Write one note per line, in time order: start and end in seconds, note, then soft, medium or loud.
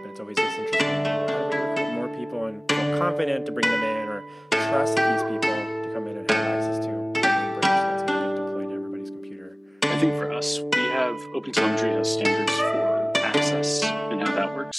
0.00 1.74 G3 soft
0.00 1.37 G4 medium
0.00 0.37 A4 medium
0.00 1.53 B4 medium
0.37 1.76 A4 medium
0.73 2.45 E5 soft
0.80 2.68 D3 soft
0.80 2.65 D5 medium
1.05 2.95 A3 soft
1.28 3.18 D4 soft
1.52 3.41 E4 soft
1.76 3.64 A4 soft
2.69 5.42 D3 soft
2.69 4.54 D5 medium
3.63 5.67 B4 medium
4.52 6.28 A2 soft
4.52 5.42 A4 medium
4.97 5.26 G4 medium
5.26 7.23 E4 medium
5.42 6.31 A4 medium
6.29 8.94 A2 medium
6.29 7.14 A4 medium
7.15 9.34 A4 soft
7.23 7.65 G4 medium
7.62 10.26 G3 medium
7.62 10.01 G4 medium
8.08 9.83 D4 soft
9.82 12.46 D3 medium
9.82 11.67 D5 medium
10.72 12.77 B4 medium
11.57 13.35 A2 medium
11.57 12.25 A4 medium
12.25 14.44 A4 medium
12.47 12.66 D5 medium
12.66 14.19 E5 medium
13.15 13.37 D5 medium
13.34 14.72 D3 soft
13.34 14.72 D5 medium
13.82 14.72 A3 soft
14.26 14.72 D4 soft